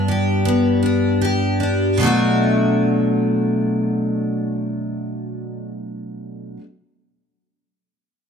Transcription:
0.00 2.01 G2 medium
0.00 0.45 B3 soft
0.00 0.82 D4 soft
0.08 1.20 G4 soft
0.45 2.01 B3 soft
0.83 1.60 D4 soft
1.21 2.04 G4 medium
1.60 2.03 D4 soft
1.98 6.56 B2 medium
1.98 6.58 F#3 medium
1.98 6.60 A3 medium
2.03 6.62 D4 medium
2.03 6.63 F#4 medium

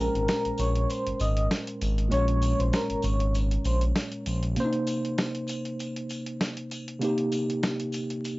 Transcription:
0.00 2.06 A#2 medium
0.00 2.07 G#3 medium
0.00 2.08 C#4 medium
0.00 0.25 A#4 medium
0.00 2.09 A#4 medium
0.00 0.26 A#5 medium
0.15 0.27 G#1 medium
0.15 closed hi-hat medium
0.28 0.56 A#4 medium
0.28 0.56 A#5 medium
0.28 snare loud
0.28 closed hi-hat medium
0.28 sleigh bells medium
0.45 0.51 A#1 medium
0.45 closed hi-hat medium
0.58 0.86 A#1 medium
0.58 0.86 C#5 medium
0.58 0.87 C#6 medium
0.58 closed hi-hat medium
0.58 sleigh bells medium
0.75 closed hi-hat medium
0.89 1.17 C5 medium
0.89 1.17 C6 medium
0.89 closed hi-hat medium
0.89 sleigh bells medium
1.07 1.12 G#1 soft
1.07 closed hi-hat medium
1.19 1.47 G#1 medium
1.19 1.48 D#5 medium
1.19 1.48 D#6 medium
1.19 closed hi-hat medium
1.19 sleigh bells medium
1.37 closed hi-hat medium
1.51 snare loud
1.51 closed hi-hat medium
1.51 sleigh bells medium
1.67 closed hi-hat medium
1.81 2.08 G#1 medium
1.81 closed hi-hat medium
1.81 sleigh bells medium
1.98 closed hi-hat medium
2.08 2.54 A#1 loud
2.08 4.51 A#2 medium
2.08 4.52 G#3 medium
2.08 4.53 C#4 medium
2.08 2.56 C#5 loud
2.08 2.57 C#6 medium
2.08 closed hi-hat medium
2.08 sleigh bells soft
2.14 4.54 C#5 medium
2.28 closed hi-hat medium
2.42 closed hi-hat medium
2.42 sleigh bells medium
2.59 2.72 A#1 medium
2.59 2.71 C5 medium
2.59 2.72 C6 medium
2.59 closed hi-hat medium
2.73 3.01 A#4 medium
2.73 3.01 A#5 medium
2.73 snare loud
2.73 closed hi-hat medium
2.73 sleigh bells medium
2.90 2.96 G#1 soft
2.90 closed hi-hat medium
3.02 3.58 G#1 medium
3.02 3.31 C#5 medium
3.02 3.32 C#6 medium
3.02 closed hi-hat medium
3.02 sleigh bells medium
3.20 closed hi-hat medium
3.34 closed hi-hat medium
3.34 sleigh bells medium
3.51 closed hi-hat medium
3.64 3.92 A#1 medium
3.64 3.81 C5 medium
3.64 3.81 C6 medium
3.64 closed hi-hat medium
3.64 sleigh bells medium
3.81 closed hi-hat medium
3.96 snare loud
3.96 closed hi-hat medium
3.96 sleigh bells medium
4.12 closed hi-hat medium
4.26 4.57 A#1 medium
4.26 closed hi-hat medium
4.26 sleigh bells medium
4.43 closed hi-hat medium
4.55 6.97 C3 medium
4.55 6.98 A#3 medium
4.55 4.65 C#4 medium
4.55 closed hi-hat medium
4.55 sleigh bells soft
4.60 6.99 C5 medium
4.65 7.01 D#4 medium
4.73 closed hi-hat medium
4.87 closed hi-hat medium
4.87 sleigh bells medium
5.05 closed hi-hat medium
5.18 snare loud
5.18 closed hi-hat medium
5.18 sleigh bells medium
5.35 closed hi-hat medium
5.47 closed hi-hat medium
5.47 sleigh bells medium
5.65 closed hi-hat medium
5.79 closed hi-hat medium
5.79 sleigh bells medium
5.96 closed hi-hat medium
6.09 closed hi-hat medium
6.09 sleigh bells medium
6.26 closed hi-hat medium
6.41 snare loud
6.41 closed hi-hat medium
6.41 sleigh bells medium
6.57 closed hi-hat medium
6.71 closed hi-hat medium
6.71 sleigh bells medium
6.88 closed hi-hat medium
6.99 8.38 C3 medium
6.99 8.38 A#3 medium
6.99 8.38 D#4 medium
6.99 closed hi-hat medium
6.99 sleigh bells soft
7.04 8.38 G4 medium
7.18 closed hi-hat medium
7.32 closed hi-hat medium
7.32 sleigh bells medium
7.50 closed hi-hat medium
7.63 snare loud
7.63 closed hi-hat medium
7.63 sleigh bells medium
7.80 closed hi-hat medium
7.92 closed hi-hat medium
7.92 sleigh bells medium
8.10 closed hi-hat medium
8.24 closed hi-hat medium
8.24 sleigh bells medium

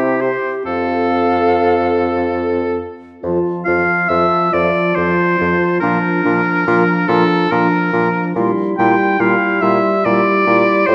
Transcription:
0.00 0.32 C3 soft
0.00 0.35 C4 soft
0.00 0.23 E4 soft
0.00 0.22 G4 soft
0.00 0.36 E5 medium
0.21 0.65 G4 soft
0.21 0.53 C5 soft
0.65 2.85 F2 soft
0.65 2.85 C4 soft
0.65 2.85 A4 soft
0.65 2.76 A4 soft
0.65 2.33 F5 medium
3.22 3.39 F2 soft
3.22 3.66 F3 soft
3.22 3.65 F4 soft
3.22 3.65 A5 soft
3.65 3.83 F2 soft
3.65 4.09 F3 soft
3.65 4.09 F4 soft
3.65 4.10 F5 medium
3.65 4.09 A5 soft
4.09 4.25 F2 soft
4.09 4.52 F3 soft
4.09 4.51 F4 soft
4.09 4.54 E5 medium
4.09 4.53 A5 soft
4.52 4.70 F2 soft
4.52 4.95 F3 soft
4.52 4.95 F4 soft
4.52 4.97 D5 medium
4.52 4.96 A5 soft
4.95 5.13 F2 soft
4.95 5.38 F3 soft
4.95 5.37 F4 soft
4.95 5.80 C5 medium
4.99 5.40 A5 soft
5.38 5.56 F2 soft
5.38 5.81 F3 soft
5.38 5.80 F4 soft
5.38 5.82 A5 soft
5.80 5.98 A#2 medium
5.80 6.24 F3 soft
5.80 6.23 D4 soft
5.80 7.10 A#4 medium
5.85 6.25 A#5 soft
6.24 6.41 A#2 soft
6.24 6.66 F3 soft
6.24 6.66 D4 soft
6.24 6.66 A#5 soft
6.66 6.83 A#2 soft
6.66 7.08 F3 soft
6.66 7.08 D4 soft
6.66 7.07 A#5 soft
7.08 7.24 A#2 soft
7.08 7.50 F3 soft
7.08 7.51 D4 soft
7.08 7.52 A4 medium
7.08 7.50 A#5 soft
7.50 7.67 A#2 soft
7.50 7.93 F3 soft
7.50 7.93 D4 soft
7.50 8.36 A#4 medium
7.50 7.90 A#5 soft
7.91 8.09 A#2 soft
7.91 8.35 F3 soft
7.91 8.35 D4 soft
7.91 8.34 A#5 soft
8.36 8.52 A#2 soft
8.36 8.78 G3 soft
8.36 8.77 E4 soft
8.36 8.78 C6 medium
8.78 8.95 A#2 medium
8.78 9.20 G3 soft
8.78 9.19 E4 soft
8.78 9.22 G5 medium
8.78 9.20 C6 soft
9.19 9.35 A#2 medium
9.19 9.62 G3 soft
9.19 9.61 E4 soft
9.19 9.63 F5 medium
9.19 9.62 C6 soft
9.62 9.78 A#2 soft
9.62 10.04 G3 medium
9.62 9.93 E4 soft
9.62 10.06 E5 medium
9.62 10.03 C6 soft
10.03 10.21 A#2 medium
10.03 10.46 G3 soft
10.03 10.46 E4 soft
10.03 10.88 D5 medium
10.03 10.27 C6 soft
10.47 10.63 A#2 medium
10.47 10.87 G3 soft
10.47 10.87 E4 medium
10.47 10.87 C6 soft
10.87 10.95 A2 medium
10.87 10.95 A3 soft
10.87 10.95 F4 soft
10.87 10.95 C5 medium
10.87 10.95 C6 medium

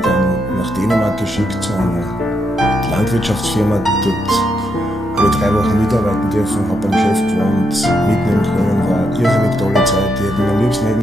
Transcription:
0.04 1.74 C2 medium
0.04 0.91 C5 medium
0.49 1.18 B3 soft
0.90 1.61 E3 soft
0.90 2.60 E5 medium
1.36 1.78 G2 soft
1.79 2.59 A#1 medium
2.19 2.57 D4 soft
2.19 2.57 A4 medium
2.58 5.15 C2 medium
2.58 3.86 G5 loud
3.03 3.70 A#3 medium
3.43 4.13 E3 medium
3.85 4.57 G2 medium
3.85 4.29 A#5 loud
4.28 5.01 A#3 medium
4.28 5.18 C6 loud
4.74 5.19 E3 medium
5.17 7.82 D2 medium
5.17 6.95 D6 loud
5.64 6.34 A3 medium
6.07 6.77 D3 medium
6.50 7.22 A2 medium
6.92 7.67 A3 medium
6.92 7.85 G5 loud
7.39 7.86 D3 medium
7.83 9.73 F1 medium
7.83 9.73 F2 medium
7.83 9.25 F5 loud
8.31 9.07 A3 medium
8.79 9.57 D3 medium
9.24 9.78 C3 medium
9.24 9.77 E5 loud
9.76 11.01 C2 medium
9.76 11.01 D5 loud
10.39 11.01 D4 soft
10.39 11.01 G4 medium

